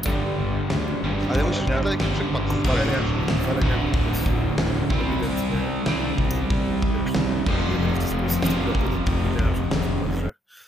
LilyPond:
<<
  \new Staff \with { instrumentName = "Overdriven electric guitar" } { \clef bass \time 4/4 \key d \minor \tempo 4 = 93 <g, d g>4. <g, d g>4. <g, d g>4 | <d, a, d>4. <d, a, d>2 <c g c'>8~ | <c g c'>4 <c g c'>2~ <c g c'>8 <f, c f>8~ | <f, c f>4 <f, c f>2~ <f, c f>8 r8 | }
  \new Staff \with { instrumentName = "Steel-string acoustic guitar" } { \clef bass \time 4/4 \key d \minor <g, d g>8 <g, d>8 <g, d>8 <g, d>8 <g, d g>8 <g, d>8 <g, d>8 <g, d>8 | r1 | r1 | r1 | }
  \new Staff \with { instrumentName = "Fingered electric bass" } { \clef bass \time 4/4 \key d \minor g,,8 g,,8 d,8 g,,8 g,,8 g,,8 g,,8 g,,8 | d,,8 d,,8 d,,8 d,,8 d,,8 d,,8 d,,8 c,8 | c,8 c,8 c,8 c,8 c,4 c,8 f,,8 | f,,8 f,,8 f,,8 f,,8 f,,8 f,,8 f,,8 f,,8 | }
  \new DrumStaff \with { instrumentName = "Drums" } \drummode { \time 4/4 <hho bd>4 <hho sn>8. sn16 <hho bd>8 bd8 <hho sn>4 | <cymc bd>4 <hho sn>8 bd8 <hho bd>8 bd8 <hho sn>8 bd8 | hho4 <hho sn>8 bd8 <hho bd>8 bd8 <hho sn>8 <cymc bd>8 | r8. sn16 <hho sn>8 bd8 <hho bd>8 bd8 <hho sn>4 | }
>>